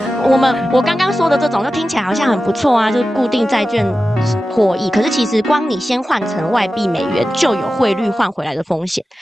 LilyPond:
<<
  \new Staff \with { instrumentName = "Synth keys" } { \time 4/4 \key fis \mixolydian \tempo 4 = 117 <ais cis' fis'>16 r16 <ais cis' fis'>8 r16 <ais cis' fis'>8 r16 <ais cis' fis'>16 r16 <ais cis' fis'>8 r16 <ais cis' fis'>8 r16 | \key des \major <aes des' ees' f'>4 r8 <aes des' ees' aes'>16 <aes des' ees' f'>4~ <aes des' ees' f'>16 r4 | <ces' des' ees' ges'>4 r8 <ces' des' ees' ges'>16 <ces' des' ees' ges'>8 r16 <ces' des' ees' ges'>4 r8 | <ges bes des' ges'>4 r8 <ges bes des' ges'>16 <des ges bes aes'>4~ <des ges bes aes'>16 r4 | }
  \new Staff \with { instrumentName = "Bassoon" } { \time 4/4 \key fis \mixolydian ais4. gis8 ais4. r8 | \key des \major aes8 bes8 aes4 aes8 des'8 bes8 aes8 | ges8 ges2 r4. | aes8. ges16 bes8 des'8 c'4. bes8 | }
  \new Staff \with { instrumentName = "Analog synth pad" } { \clef bass \time 4/4 \key fis \mixolydian <cis fis ais fis'>1 | \key des \major r1 | r1 | r1 | }
>>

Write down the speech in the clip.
我们我刚刚说的这种，就听起来好像很不错啊，就是固定债券获益，可是其实光你先换成外币美元，就有汇率换回来的风险，